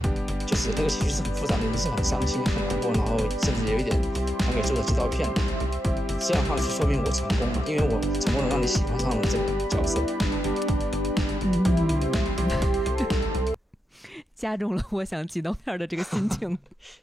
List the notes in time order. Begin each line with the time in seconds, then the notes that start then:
0.04 G1 G3 B3 D4 G4 B4 D5 B5, kick, closed hi-hat
0.16 closed hi-hat
0.28 G1, closed hi-hat
0.40 closed hi-hat
0.52 G1, kick, snare, closed hi-hat
0.65 closed hi-hat
0.77 G1 G3 B3 D4 G4, closed hi-hat
0.89 closed hi-hat
1.01 G1, kick, closed hi-hat
1.13 closed hi-hat
1.25 G1, closed hi-hat
1.37 closed hi-hat
1.49 G1, kick, snare, closed hi-hat
1.61 closed hi-hat
1.73 G1, closed hi-hat
1.86 closed hi-hat
1.98 D2 G3 B3 D4 G4, kick, closed hi-hat
2.10 closed hi-hat
2.22 D2, closed hi-hat
2.34 closed hi-hat
2.46 G1, kick, snare, closed hi-hat
2.58 closed hi-hat
2.70 G1 G3 B3 D4 G4, closed hi-hat
2.82 closed hi-hat
2.94 G1, kick, closed hi-hat
3.06 closed hi-hat
3.19 G1, closed hi-hat
3.31 closed hi-hat
3.43 G1, kick, snare, closed hi-hat
3.55 closed hi-hat
3.67 G1, closed hi-hat
3.79 closed hi-hat
3.91 C2 G3 C4 E4 G4 C5 E5 C6, kick, closed hi-hat
4.03 closed hi-hat
4.15 C2, closed hi-hat
4.27 closed hi-hat
4.39 C2, kick, snare, closed hi-hat
4.52 closed hi-hat
4.64 C2 G3 C4 E4 G4, closed hi-hat
4.76 closed hi-hat
4.88 C2, kick, closed hi-hat
5.00 closed hi-hat
5.12 C2, closed hi-hat
5.24 closed hi-hat
5.36 C2, kick, snare, closed hi-hat
5.48 closed hi-hat
5.60 C2, closed hi-hat
5.72 closed hi-hat
5.85 G1 G3 C4 E4 G4 D6, kick, closed hi-hat
5.97 closed hi-hat
6.09 G1, closed hi-hat
6.21 closed hi-hat
6.33 C2, kick, snare, closed hi-hat
6.45 closed hi-hat
6.57 C2 G3 C4 E4 G4, closed hi-hat
6.70 closed hi-hat
6.81 C2, kick, closed hi-hat
6.94 closed hi-hat
7.06 C2, closed hi-hat
7.18 closed hi-hat
7.30 C2, kick, snare, closed hi-hat
7.42 closed hi-hat
7.54 C2, closed hi-hat
7.66 closed hi-hat
7.78 G1 G3 B3 D4 G4 B4 D5 B5, kick, closed hi-hat
7.90 closed hi-hat
8.02 G1, closed hi-hat
8.15 closed hi-hat
8.27 G1, kick, snare, closed hi-hat
8.39 closed hi-hat
8.51 G1 G3 B3 D4 F#4 G4, closed hi-hat
8.63 closed hi-hat
8.75 G1 G4, kick, closed hi-hat
8.87 closed hi-hat
8.99 G1, closed hi-hat
9.11 closed hi-hat
9.23 G1 G4, kick, snare, closed hi-hat
9.36 closed hi-hat
9.47 G1, closed hi-hat
9.60 closed hi-hat
9.72 D2 G3 B3 D4 E4 G4, kick, closed hi-hat
9.84 closed hi-hat
9.96 D2, closed hi-hat
10.08 closed hi-hat
10.20 G1 D4, kick, snare, closed hi-hat
10.32 closed hi-hat
10.44 G1 G3 B3 D4 G4, closed hi-hat
10.56 closed hi-hat
10.68 G1, kick, closed hi-hat
10.81 closed hi-hat
10.92 G1, closed hi-hat
11.05 closed hi-hat
11.17 G1, kick, snare, closed hi-hat
11.29 closed hi-hat
11.41 G1, closed hi-hat
11.53 closed hi-hat
11.65 C2 G3 C4 E4 G4 C5 E5 C6, kick, closed hi-hat
11.77 closed hi-hat
11.89 C2, closed hi-hat
12.01 closed hi-hat
12.13 C2, kick, snare, closed hi-hat
12.26 closed hi-hat
12.38 C2 G3 C4 E4 G4, closed hi-hat
12.50 closed hi-hat
12.62 C2 G4, kick, closed hi-hat
12.74 closed hi-hat
12.86 C2 A4, closed hi-hat
12.98 closed hi-hat
13.10 C2, kick, snare, closed hi-hat
13.22 closed hi-hat
13.35 C2, closed hi-hat
13.47 closed hi-hat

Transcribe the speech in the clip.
就是那个情绪是很复杂的，你是很伤心、很难过，然后甚至有一点想给作者寄刀片的。这样的话就说明我成功了，因为我成功了让你喜欢上了这个角色。嗯，加重了我想寄刀片的这个心情。